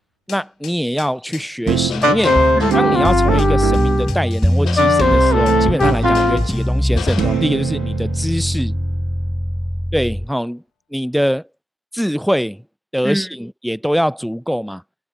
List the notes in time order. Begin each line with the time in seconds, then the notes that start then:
0.29 closed hi-hat
0.64 closed hi-hat
0.98 closed hi-hat
1.33 closed hi-hat
1.66 F1 F3 A3 C4 E4, open hi-hat
1.90 snare
2.02 D3 D5, closed hi-hat
2.23 C3 C5, snare, ride
2.35 D2
2.59 A2 A4, snare
2.71 G2 D3 A3 C4 F4 G4, closed hi-hat
2.95 F2 F4
3.04 G1, open hi-hat
3.28 A2 F3 A#3 D4 A4
3.38 G2 G4, closed hi-hat
3.61 G3 A#3 E4
3.73 C2, open hi-hat
4.07 F#2, closed hi-hat
4.31 open hi-hat
4.42 F2, open hi-hat
4.65 snare
4.77 D3 D5, closed hi-hat
4.99 C3 C5, kick, ride
5.11 C2
5.32 A2 A4
5.46 E3 A3 C4, closed hi-hat
5.68 C3
5.80 A1 G2 G4, open hi-hat
6.03 F2 F4
6.15 snare, closed hi-hat
6.37 kick, open hi-hat
6.49 C2, open hi-hat
6.95 F2, snare
7.06 F#2, snare
7.17 F1 E3 A3 C4, kick, crash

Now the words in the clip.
那你也要去学习嘛，因为当你要成为一个神明的代言人或机身的时候，基本上来讲，我觉得几个东西是很重要。第一个就是你的知识，对，好，你的智慧、德行也都要足够嘛。